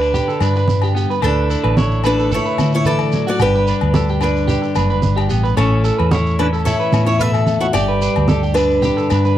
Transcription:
Already playing: D2 D3 D4 G4 B4
0.01 D4, shekere
0.14 G4, muted conga, low conga, shekere
0.28 A4, shekere
0.41 G2 D4 B4, muted conga, low agogo, shekere
0.56 B4, shekere
0.68 high conga, shekere
0.82 G4, low agogo, shekere
0.95 B3 G4, shekere
1.10 B4, shekere
1.21 D2 D3 A3 D4 E4 A4 B4, muted conga, low agogo, shekere
1.50 E4, shekere
1.64 A1 B4, low agogo
1.77 E4 C#5, high conga, shekere
1.91 shekere
2.04 A3 D4 E4 B4, low agogo, shekere
2.19 A4, shekere
2.31 E4 A4 C#5, muted conga, shekere
2.46 B4, shekere
2.58 A2 D3 E4, muted conga, high conga, low agogo, shekere
2.72 E4 C#5, shekere
2.85 E3 A4 B4 D5, shekere
2.99 low agogo, shekere
3.12 F#3, high conga, shekere
3.27 F#4 D5, shekere
3.39 G1 G2 D4 G4 B4, muted conga, low agogo, shekere
3.55 B4, shekere
3.67 D4 B4, shekere
3.81 D2, low agogo
3.94 G4 A4, high conga, shekere
4.09 G4, shekere
4.21 D3 D4 B4, muted conga, low agogo, shekere
4.36 shekere
4.48 G4, muted conga, low conga, shekere
4.62 muted clean electric guitar stroke, shekere
4.75 F#1 G2 D4 B4, muted conga, low agogo, shekere
4.90 B4, shekere
5.02 G1, high conga, shekere
5.16 G4, low agogo, shekere
5.29 A1 B3 G4, shekere
5.44 B4, shekere
5.57 A1 A2 C#4 E4 A4 C#5, muted conga, low agogo, shekere
5.84 A4, muted clean electric guitar stroke, shekere
5.99 E2 B4, low agogo
6.11 E4 C#5, high conga, shekere
6.26 shekere
6.39 E3 C#4 D4 B4, muted conga, low agogo
6.53 A4, shekere
6.65 E4 A4 C#5, muted conga, shekere
6.80 B4, shekere
6.92 E2 A2 C#4, muted conga, high conga, low agogo, shekere
7.06 E4 C#5, shekere
7.19 B2 A4 B4 E5, shekere
7.33 A4, low agogo, shekere
7.47 A2, high conga, shekere
7.60 E4 F#4 C#5, shekere
7.73 G1 G2 G4 D5, muted conga, low agogo, shekere
7.88 B4
8.02 D4 B4, shekere
8.16 D2, low agogo
8.28 G4 A4, high conga, shekere
8.43 G4, shekere
8.54 D3 D4 B4, muted conga, low agogo, shekere
8.71 shekere
8.82 G4, muted conga, low conga, shekere
8.97 A4, shekere
9.10 G2 D4 B4, muted conga, low agogo, shekere
9.25 B4, shekere

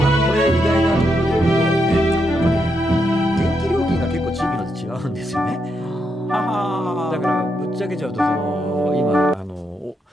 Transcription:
Already playing: A3 E4
0.00 C#2 C#3 B4 E5 C#6
0.24 A5
0.36 C#5
0.47 E1 E2 G3 E4 C#5 E5
0.73 G5
0.94 E1 E2 G4 B4 E5
1.20 G5
1.32 A4
1.42 E1 E2 G4 E5 G5
1.68 G5
1.91 E1 E2 G4 E5
2.16 G5
2.29 D4
2.39 E1 E2 E4 E5 G5
2.65 G5
2.90 E1 E2 G3 E5
3.15 G5
3.39 E1 E2 B3 E5
3.66 G5
3.78 C#4
3.89 E1 E2 B3 E5
4.17 G5
4.38 B2 F#3 D4 D5 F#5
5.33 D4 D5 F#5
6.30 D4 D5 F#5
7.24 D4 D5 F#5
8.18 D3 F#3 D4 D5 F#5
9.13 D4 D5 F#5

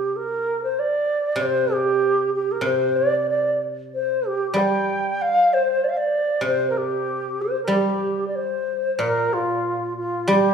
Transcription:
Already playing: C3 G4
0.16 A#4
0.63 C5
0.79 D5
1.32 C3 D5
1.42 C5
1.73 G4
2.35 G4
2.51 A#4
2.61 C3
2.66 C5
2.96 D5
3.29 D5
3.94 C5
4.27 G4
4.54 G3 G5
5.21 F5
5.53 C5
5.84 D5
5.89 F5
5.97 D5
6.41 C3
6.45 C5
6.70 A#4
6.77 G4
7.41 C5
7.63 A#4
7.68 G3
7.72 G4
8.27 D5
8.35 C5
8.99 A#2 A#4
9.33 F4
9.97 F4
10.28 G3 G4

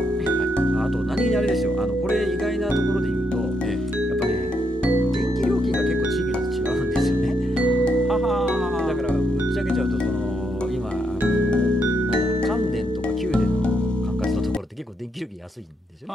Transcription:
Already playing: B1 F#4 G#4
0.26 E4 F#4
0.57 B1 C#4
1.17 B3 B4
1.48 D#4
2.09 F#4 G#4
2.40 E4
2.69 B1 C#4 F#4
3.32 B3
3.61 D#4
3.93 G#4
4.22 F#4 A4
4.52 E4
4.83 B1 C#4 B4
5.14 A4
5.43 B3
5.74 D#4 G#4
6.05 F#4
6.34 F#4
6.66 E4 G#4
6.96 B1 C#4 A4
7.57 B3 B4
7.87 D#4
8.48 F#4 G#4
8.79 E4
9.08 B1 C#4
9.40 F#4
9.70 B3
10.00 D#4
10.61 F#4
10.91 E4
11.21 B1 A3 G#4
11.53 B3
11.82 F#4
12.13 D#4 A4
12.43 D#4
13.04 D#4
13.33 B1 A3
13.65 B3
14.24 D#4

